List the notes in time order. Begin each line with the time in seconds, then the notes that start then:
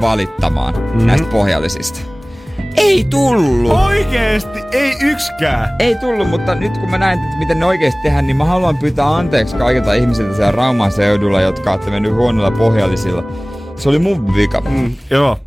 Already playing: A3 C4 D4 G4 A4
0.02 A4
0.39 G1 B4
0.74 A1 A3 C4 D4 G4 B4
0.84 B4
2.58 G1 E5
2.79 D5
2.95 C2 C5
3.15 A4
3.31 G4
3.51 G1 A4
3.66 F1 G#3 D#4 F4 G4 G#4 D#5
3.76 A#4
4.25 D5
4.42 D#5
4.99 F5
5.51 F1
5.81 G#5
5.89 G5
6.22 A1 A3 C4 D4 G4 A4
6.32 B4
6.37 G5
6.61 A1 A5
8.07 D2
8.28 C2
8.43 B4
8.54 A5
8.64 B1 G5
8.72 A5
9.01 A1
9.16 G1 A3 C4 D4 G4 D5
9.51 A1 A3 C4 D4 G4 A4 E5
10.12 D5
10.64 D5
11.00 C5
11.36 G1
11.74 A4
12.10 G1 B4
12.44 A1 A3 C4 D4 G4 B4
12.54 B4
14.29 G1 B5
14.65 C2 E4 C5 G5